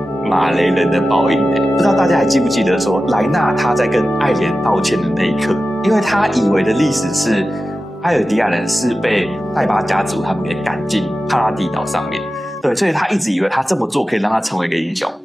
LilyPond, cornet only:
\new Staff \with { instrumentName = "Cornet" } { \time 3/4 \key d \major \tempo 4 = 58 e''2. | d''2 d''4 | e''4. r8 e''4 | d''4 d''4 cis''4 | }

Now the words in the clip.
马雷人的报应诶。不知道大家还记不记得说，莱纳他在跟艾莲道歉的那一刻，因为他以为的历史是艾尔迪亚人是被戴巴家族他们给赶进帕拉迪岛上面。对，所以他一直以为他这么做可以让他成为一个英雄，